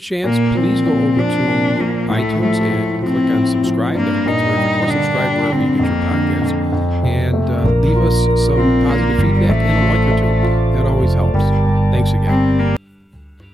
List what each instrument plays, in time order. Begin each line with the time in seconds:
0.24 grand piano A#2, cello A#3
0.55 grand piano F3, cello C4
0.86 grand piano A#2
1.17 grand piano F3, cello D4
1.48 grand piano A#2
1.78 grand piano F3, cello A#3
2.10 grand piano A2, cello A3
2.40 grand piano F3, cello A3
2.71 grand piano A2
3.02 grand piano F3, cello C4
3.33 grand piano A2
3.64 grand piano F3
3.95 grand piano G2, cello A#3
4.26 grand piano A#2, cello D#4
4.56 grand piano G3
4.82 cello D#4
4.87 grand piano D3, cello D4
5.17 grand piano G3
5.49 grand piano D3, cello C4
5.79 grand piano F2, cello A#3
6.11 grand piano D3
6.42 grand piano F2
6.72 grand piano F2
7.03 grand piano C3
7.34 grand piano A3
7.64 fretless electric bass A#1, grand piano A#3, tonewheel organ F4 A#4 D5 A#5
7.96 grand piano F4
8.27 grand piano A#3
8.57 cello C4, grand piano F4
8.90 cello A#3
9.19 fretless electric bass G1, cello G3
9.49 fretless electric bass A1, grand piano A3, cello A3, tonewheel organ C5 A5
9.81 grand piano F4
10.12 grand piano A3
10.43 grand piano F4
11.03 fretless electric bass F1
11.33 fretless electric bass G1, grand piano G3, tonewheel organ G4 A#4
11.66 grand piano G3
11.97 grand piano G3
12.27 grand piano G3, cello C4
12.59 cello A#3